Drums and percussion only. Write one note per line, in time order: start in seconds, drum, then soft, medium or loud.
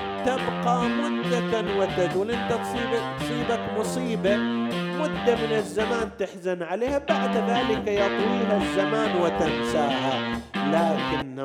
0.18 tambourine medium
0.39 cajon slap loud
0.39 tambourine medium
0.81 cajon bass medium
0.81 tambourine medium
1.05 tambourine soft
1.25 cajon slap loud
1.25 tambourine medium
1.48 tambourine medium
1.67 cajon bass loud
1.89 cajon bass loud
1.89 tambourine medium
2.10 cajon slap loud
2.10 tambourine medium
2.32 cajon bass loud
2.32 tambourine medium
2.54 tambourine medium
2.75 cajon bass loud
2.75 tambourine soft
2.97 cajon slap loud
2.97 tambourine medium
3.18 cajon bass loud
3.18 tambourine medium
3.39 cajon bass loud
3.84 cajon slap loud
3.84 tambourine loud
4.06 tambourine medium
4.26 cajon bass loud
4.26 tambourine medium
4.50 tambourine soft
4.71 cajon slap loud
4.71 tambourine loud
4.93 tambourine medium
5.13 cajon bass loud
5.13 tambourine soft
5.35 cajon bass loud
5.35 tambourine medium
5.58 cajon slap loud
5.58 tambourine loud
5.78 cajon bass loud
5.78 tambourine medium
6.00 cajon bass loud
6.00 cajon slap medium
6.87 cajon bass loud
7.33 cajon slap loud
7.63 cajon bass medium
7.74 cajon bass medium
7.96 cajon bass medium
8.19 cajon slap loud
8.60 cajon bass loud
9.04 cajon slap loud
9.35 cajon bass medium
9.46 cajon bass loud
9.68 cajon bass medium
9.91 cajon slap loud
10.33 cajon bass loud
10.33 tambourine medium
10.55 tambourine medium
10.77 cajon slap loud
10.77 tambourine medium
10.99 tambourine medium
11.08 cajon bass medium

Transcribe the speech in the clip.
تبقى مدة وتزول. انت تصيبك, مصيبة مدة من الزمان تحزن عليها بعد ذلك يطويها الزمان وتنساها. لكن